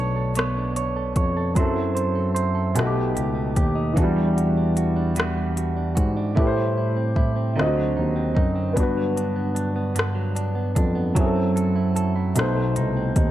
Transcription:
0.00 1.13 B1 medium
0.00 1.50 B2 medium
0.00 1.52 A3 medium
0.00 0.36 B3 medium
0.00 0.56 D4 soft
0.00 1.54 D4 medium
0.00 0.16 A4 soft
0.00 0.36 C#5 medium
0.00 1.55 C#5 medium
0.16 0.96 A4 soft
0.35 1.65 B3 medium
0.35 0.75 C#5 medium
0.35 cross-stick medium
0.35 closed hi-hat medium
0.57 1.65 D4 soft
0.76 1.16 C#5 medium
0.76 closed hi-hat soft
0.96 1.36 A4 medium
1.16 1.53 F2 medium
1.16 1.57 C#5 medium
1.16 kick medium
1.16 closed hi-hat soft
1.37 2.15 A4 medium
1.55 2.73 F#2 medium
1.55 2.76 F#3 medium
1.55 3.18 F#3 medium
1.55 2.77 C4 medium
1.55 2.78 E4 medium
1.55 1.94 C5 medium
1.55 kick loud
1.55 closed hi-hat medium
1.60 2.78 A4 medium
1.76 2.84 E4 soft
1.95 2.33 C5 medium
1.95 closed hi-hat soft
2.15 2.54 A4 soft
2.35 2.84 C5 medium
2.35 closed hi-hat medium
2.55 2.75 A4 medium
2.75 3.14 B1 medium
2.75 4.04 B2 medium
2.75 3.96 B2 medium
2.75 3.97 A3 medium
2.75 3.98 D#4 medium
2.75 3.15 G4 medium
2.75 closed hi-hat medium
2.79 2.85 F#4 medium
2.79 cross-stick medium
2.86 4.02 G4 medium
2.95 4.04 A3 medium
3.15 3.54 C#2 medium
3.15 3.56 G4 medium
3.15 closed hi-hat medium
3.35 3.74 D#4 soft
3.56 3.93 D#2 medium
3.56 3.96 G4 medium
3.56 kick medium
3.56 closed hi-hat soft
3.75 4.04 D#4 medium
3.94 6.31 E3 medium
3.94 5.17 E3 medium
3.94 6.33 D4 medium
3.94 4.35 F#4 medium
3.94 kick medium
3.94 closed hi-hat medium
3.98 5.97 E2 medium
3.98 6.34 F#4 medium
4.03 6.36 G3 medium
4.16 5.37 G3 medium
4.36 4.76 F#4 medium
4.36 closed hi-hat soft
4.57 4.95 D4 medium
4.77 5.16 F#4 medium
4.77 closed hi-hat soft
4.96 5.75 D4 medium
5.16 6.45 E3 medium
5.16 5.55 F#4 medium
5.16 cross-stick medium
5.16 closed hi-hat medium
5.37 6.45 G3 medium
5.57 5.94 F#4 medium
5.57 closed hi-hat soft
5.77 6.15 D4 soft
5.95 6.33 G#2 medium
5.95 6.36 F#4 medium
5.95 kick medium
5.95 closed hi-hat soft
6.17 6.45 D4 medium
6.35 7.64 A2 medium
6.35 7.57 A2 medium
6.35 7.56 A3 medium
6.35 6.76 E4 medium
6.35 7.57 E4 medium
6.35 7.58 G4 medium
6.35 kick loud
6.40 6.45 B4 medium
6.47 7.62 C5 medium
6.56 7.64 G3 medium
6.77 7.15 E4 medium
6.97 7.35 C4 medium
7.16 7.56 E4 medium
7.16 kick medium
7.36 7.64 C4 soft
7.56 7.94 D2 medium
7.56 11.06 D3 medium
7.56 8.76 D3 medium
7.56 8.77 C4 medium
7.56 7.96 D#4 medium
7.56 7.64 F4 soft
7.56 cross-stick medium
7.61 8.79 D#5 medium
7.66 8.78 F#4 medium
7.77 8.97 F#3 soft
7.97 8.34 D#2 medium
7.97 8.34 D#4 soft
8.16 8.54 C4 soft
8.35 8.73 F#2 medium
8.35 8.76 D#4 medium
8.35 kick medium
8.55 8.84 C4 medium
8.73 9.94 G2 medium
8.73 11.11 B3 medium
8.73 9.15 D4 medium
8.73 11.13 D4 medium
8.73 kick medium
8.73 closed hi-hat medium
8.78 10.73 G2 medium
8.78 11.14 F#4 medium
8.83 11.16 B4 medium
8.97 10.15 F#3 soft
9.17 9.54 D4 medium
9.17 closed hi-hat soft
9.36 9.75 B3 soft
9.55 9.95 D4 medium
9.55 closed hi-hat soft
9.76 10.54 B3 soft
9.95 11.24 G2 medium
9.95 10.34 D4 medium
9.95 closed hi-hat medium
9.99 cross-stick medium
10.15 11.15 F#3 soft
10.36 10.74 D4 medium
10.36 closed hi-hat soft
10.55 10.94 B3 soft
10.75 11.13 F2 medium
10.75 11.24 D4 medium
10.75 kick medium
10.75 closed hi-hat soft
10.95 11.24 B3 medium
11.15 12.33 F#2 medium
11.15 12.36 F#3 medium
11.15 12.56 F#3 medium
11.15 12.37 C4 medium
11.15 12.37 E4 medium
11.15 11.56 A4 medium
11.15 kick loud
11.15 closed hi-hat medium
11.20 11.25 G#4 medium
11.26 12.41 A4 medium
11.35 12.44 C4 soft
11.56 11.95 A4 medium
11.56 closed hi-hat soft
11.76 12.14 E4 soft
11.96 12.44 A4 medium
11.96 closed hi-hat medium
12.16 12.36 E4 medium
12.35 12.74 B1 medium
12.35 13.31 B2 medium
12.35 13.31 A3 medium
12.35 12.75 D#4 medium
12.35 13.31 D#4 medium
12.35 cross-stick medium
12.35 closed hi-hat medium
12.40 13.31 C5 medium
12.56 13.31 A3 soft
12.76 13.14 C2 medium
12.76 13.15 D#4 medium
12.76 closed hi-hat medium
12.97 13.31 C4 medium
13.16 13.31 D#2 medium
13.16 13.31 D#4 medium
13.16 kick medium
13.16 closed hi-hat soft

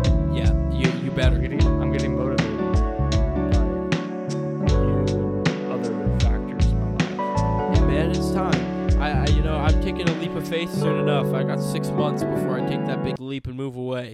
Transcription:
0.00 1.17 E4 medium
0.00 1.57 E4 medium
0.00 1.15 C#5 medium
0.04 0.42 D2 loud
0.04 1.57 C#3 medium
0.04 1.55 E3 medium
0.04 1.57 F#3 medium
0.04 1.55 F#3 soft
0.04 1.55 C#4 medium
0.04 kick medium
0.04 closed hi-hat medium
0.44 0.80 C#2 loud
0.44 kick medium
0.44 shaker soft
0.84 finger snap medium
0.84 snare loud
0.84 closed hi-hat medium
1.22 1.44 C#2 medium
1.22 kick medium
1.22 shaker medium
1.53 4.23 A3 medium
1.53 4.21 D4 medium
1.59 2.94 D2 loud
1.59 4.64 D4 medium
1.59 4.25 E4 medium
1.59 4.64 F#4 medium
1.59 4.64 C#5 medium
1.59 kick loud
1.59 closed hi-hat medium
1.63 4.26 F#4 medium
1.63 4.28 C#5 medium
1.99 closed hi-hat soft
1.99 shaker soft
2.38 finger snap medium
2.38 snare loud
2.38 closed hi-hat medium
2.58 2.74 F#3 medium
2.58 2.73 D4 medium
2.73 3.11 A3 medium
2.73 3.11 F#4 medium
2.73 kick medium
2.73 shaker soft
2.99 3.87 C#2 medium
3.12 3.35 E4 medium
3.12 kick medium
3.12 closed hi-hat medium
3.36 4.48 F#3 medium
3.36 4.47 D4 medium
3.52 kick loud
3.52 closed hi-hat soft
3.52 shaker soft
3.92 finger snap medium
3.92 snare loud
3.92 closed hi-hat medium
4.27 4.66 D3 medium
4.27 4.67 A3 medium
4.27 4.68 E4 medium
4.27 shaker medium
4.32 4.65 F#4 soft
4.32 4.70 C#5 medium
4.61 7.67 G3 medium
4.61 7.69 D4 medium
4.66 5.40 G1 loud
4.66 7.72 D3 medium
4.66 7.72 A3 medium
4.66 7.71 B3 medium
4.66 7.70 F#4 medium
4.66 13.16 F#4 medium
4.66 6.95 A4 medium
4.66 kick loud
4.66 closed hi-hat medium
4.71 6.96 B4 medium
4.71 6.97 C#5 medium
5.08 closed hi-hat soft
5.08 shaker soft
5.45 finger snap medium
5.45 snare loud
5.45 closed hi-hat medium
5.84 shaker soft
6.06 6.20 B1 medium
6.20 kick medium
6.20 closed hi-hat medium
6.60 6.95 A1 medium
6.60 kick medium
6.60 closed hi-hat soft
6.60 shaker soft
7.00 finger snap medium
7.00 snare loud
7.00 closed hi-hat medium
7.19 7.35 D5 medium
7.19 7.34 B5 medium
7.35 7.57 A1 medium
7.35 7.58 C#5 medium
7.35 7.57 A5 medium
7.35 shaker medium
7.59 7.96 A4 medium
7.59 7.95 F#5 medium
7.68 10.75 F#3 medium
7.68 10.77 D4 medium
7.74 9.09 D2 medium
7.74 10.79 D4 medium
7.74 10.78 E4 medium
7.74 10.79 C#5 medium
7.74 kick loud
7.74 closed hi-hat medium
7.78 10.78 F#4 medium
7.78 10.82 C#5 medium
8.14 closed hi-hat soft
8.14 shaker soft
8.53 finger snap medium
8.53 snare loud
8.53 closed hi-hat medium
8.89 kick loud
8.89 shaker soft
9.14 10.02 C#2 medium
9.27 kick loud
9.27 closed hi-hat medium
9.67 kick loud
9.67 closed hi-hat medium
9.67 shaker soft
10.07 finger snap medium
10.07 snare loud
10.07 closed hi-hat medium
10.45 shaker medium
10.74 13.16 D3 medium
10.74 13.16 G3 medium
10.79 13.16 F#4 medium
10.79 13.16 A4 medium
10.84 13.16 A3 medium
10.84 13.16 B3 medium
10.84 13.16 C#4 medium
10.84 13.16 B4 medium
10.84 13.16 C#5 loud
11.98 12.20 A3 medium
11.98 12.19 F#4 medium
12.21 12.35 G3 medium
12.21 12.35 E4 medium
12.35 12.58 F#3 medium
12.35 12.57 D4 medium
12.59 13.16 E3 medium
12.59 13.16 C#4 medium

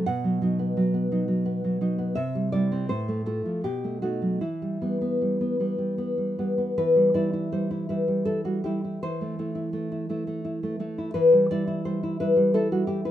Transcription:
0.06 2.14 B2 medium
0.06 1.78 F#5 medium
0.24 0.41 F#3 soft
0.42 0.76 F#3 soft
0.42 1.11 D#4 soft
0.59 0.93 B3 medium
0.77 1.10 F#3 medium
0.94 1.44 B3 soft
1.12 1.27 F#3 soft
1.12 1.80 D#4 soft
1.28 1.63 F#3 soft
1.46 1.97 B3 medium
1.64 1.80 F#3 soft
1.81 2.14 F#3 soft
1.81 2.14 D#4 medium
1.98 2.17 B3 soft
2.15 2.87 C3 medium
2.15 2.51 E5 medium
2.35 2.52 G3 soft
2.52 2.86 G3 soft
2.52 2.86 E4 soft
2.52 2.88 D5 medium
2.72 2.90 C4 medium
2.89 3.45 A2 medium
2.89 3.25 C5 medium
3.08 3.25 A3 soft
3.26 3.60 A3 soft
3.26 3.61 F4 soft
3.26 3.63 A4 medium
3.46 3.65 F3 soft
3.64 4.40 B2 medium
3.64 4.01 G4 medium
3.84 4.01 A3 soft
4.02 4.38 A3 soft
4.02 4.39 D#4 soft
4.02 4.40 F#4 medium
4.22 4.41 F#3 soft
4.41 6.73 E3 medium
4.41 6.35 E4 medium
4.62 4.80 G3 soft
4.82 5.20 G3 soft
4.82 5.00 B3 soft
5.01 5.40 B3 soft
5.22 5.59 G3 soft
5.41 5.59 B3 soft
5.60 5.77 G3 soft
5.60 5.97 B3 soft
5.78 6.17 G3 soft
5.98 6.38 B3 soft
6.18 6.37 G3 soft
6.39 6.74 G3 soft
6.39 6.57 B3 soft
6.58 6.77 B3 soft
6.78 8.98 E3 medium
6.78 7.14 B4 medium
6.96 7.13 G3 soft
7.14 7.51 G3 soft
7.14 7.32 E4 soft
7.14 7.51 D5 medium
7.33 7.70 E4 soft
7.52 7.89 G3 soft
7.52 7.88 C5 medium
7.71 7.89 E4 soft
7.89 8.07 G3 soft
7.89 8.25 E4 soft
7.89 8.24 B4 medium
8.08 8.43 G3 soft
8.25 8.64 E4 soft
8.25 8.44 A4 medium
8.45 8.64 G3 soft
8.45 8.63 F#4 medium
8.64 8.99 G3 soft
8.64 8.83 E4 soft
8.64 9.01 G4 medium
8.84 9.02 E4 soft
9.03 11.11 E3 medium
9.03 10.76 C5 medium
9.21 9.38 A3 soft
9.39 9.72 A3 soft
9.39 9.54 E4 soft
9.55 9.91 E4 soft
9.73 10.08 A3 soft
9.92 10.09 E4 soft
10.10 10.26 A3 soft
10.10 10.44 E4 soft
10.27 10.62 A3 soft
10.45 10.79 E4 soft
10.63 10.79 A3 soft
10.80 11.11 A3 soft
10.80 10.97 E4 soft
10.98 11.14 E4 soft
11.14 13.10 E3 medium
11.14 11.48 B4 medium
11.32 11.50 G3 soft
11.51 11.84 G3 soft
11.51 11.66 E4 medium
11.51 11.84 D5 medium
11.67 12.02 E4 medium
11.85 12.20 G3 soft
11.85 12.19 C5 medium
12.03 12.19 E4 medium
12.20 12.35 G3 soft
12.20 12.53 E4 soft
12.20 12.53 B4 medium
12.36 12.70 G3 medium
12.54 12.87 E4 medium
12.54 12.71 A4 medium
12.72 12.87 G3 soft
12.72 12.87 F#4 medium
12.87 13.10 G3 soft
12.87 13.04 E4 medium
12.87 13.04 G4 medium
13.05 13.10 E4 soft
13.05 13.10 B4 medium

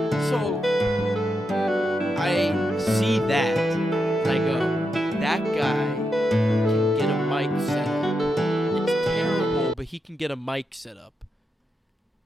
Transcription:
0.00 0.36 A4 medium
0.11 0.77 D3 medium
0.11 0.40 F#3 soft
0.11 0.40 A3 medium
0.11 0.41 D4 medium
0.45 0.78 F#3 medium
0.45 0.78 A3 medium
0.45 0.78 D4 medium
0.63 1.11 B4 loud
0.80 1.39 G#2 medium
0.98 1.44 F#3 medium
0.98 1.44 D4 medium
1.15 1.52 A4 medium
1.48 2.14 G2 medium
1.48 1.81 F#3 medium
1.48 1.81 B3 medium
1.48 1.82 D4 medium
1.48 1.70 G4 loud
1.68 2.00 F#4 medium
1.99 2.46 F#3 medium
1.99 2.46 B3 medium
1.99 2.46 D4 medium
1.99 2.21 E4 medium
2.18 2.83 D3 medium
2.18 2.54 D4 medium
2.35 2.79 G2 medium
2.51 2.84 F#3 medium
2.51 2.84 B3 soft
2.51 2.84 D4 medium
2.51 2.72 F#4 medium
2.70 3.41 A4 loud
2.86 3.52 A2 medium
2.86 3.07 G3 medium
2.86 3.07 C#4 medium
2.86 3.08 E4 medium
3.20 3.33 G3 medium
3.20 3.33 C#4 medium
3.20 3.33 E4 medium
3.37 3.67 G3 medium
3.37 3.67 C#4 medium
3.37 3.67 E4 medium
3.37 3.56 B4 medium
3.56 4.21 E3 medium
3.56 3.73 B4 medium
3.74 4.20 G3 medium
3.74 4.20 C#4 medium
3.74 4.20 E4 medium
3.92 4.56 A4 loud
4.25 4.91 A2 medium
4.25 4.83 E3 medium
4.25 4.71 G3 medium
4.25 4.71 C#4 medium
4.25 4.72 E4 medium
4.60 4.75 F#4 medium
4.76 5.05 G3 medium
4.76 5.05 C#4 medium
4.76 5.05 E4 medium
4.95 5.60 E3 medium
4.95 5.10 E4 medium
5.11 5.23 G3 medium
5.11 5.55 A3 medium
5.11 5.24 C#4 medium
5.11 5.24 E4 medium
5.29 5.51 G3 medium
5.29 5.51 C#4 medium
5.29 5.51 E4 medium
5.29 5.38 G4 medium
5.45 5.84 A4 medium
5.63 6.28 D3 soft
5.63 5.83 A3 soft
5.63 5.83 D4 soft
5.63 5.84 E4 medium
5.97 6.43 A3 medium
5.97 6.43 D4 medium
5.97 6.43 E4 medium
6.12 6.67 B4 loud
6.33 6.97 A2 medium
6.49 6.95 A3 medium
6.49 6.95 D4 medium
6.49 6.95 E4 medium
6.65 7.03 A4 loud
7.00 7.66 D3 medium
7.00 7.46 G3 medium
7.00 7.46 B3 medium
7.00 7.47 F#4 medium
7.00 7.18 G4 medium
7.18 7.53 F#4 medium
7.50 7.97 G3 medium
7.50 7.97 B3 medium
7.50 7.69 E4 medium
7.50 7.97 F#4 medium
7.68 8.34 D3 medium
7.68 8.02 D4 medium
7.86 8.30 D3 medium
8.02 8.25 G3 medium
8.02 8.25 B3 medium
8.02 8.25 F#4 medium
8.02 8.11 F#4 medium
8.20 8.85 A4 medium
8.37 9.03 E3 soft
8.37 8.66 G3 soft
8.37 8.67 B3 medium
8.37 8.67 F#4 medium
8.70 9.03 G3 soft
8.70 9.04 B3 medium
8.70 9.04 F#4 medium
8.87 9.42 B4 loud
9.06 9.71 B2 medium
9.06 9.65 E3 medium
9.23 9.70 G3 medium
9.23 9.70 B3 medium
9.23 9.70 F#4 medium
9.40 9.73 A4 loud

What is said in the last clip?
So I see that, and I go, that guy can get a mic set up. It's terrible, but he can get a mic set up.